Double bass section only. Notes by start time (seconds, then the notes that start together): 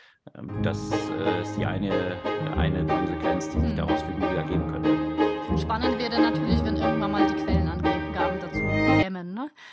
0.57 G#1
1.58 G#1
2.57 D#2
3.55 D#2
4.54 D#2
5.51 D#2
6.50 D#2
7.50 D#2
8.54 G#1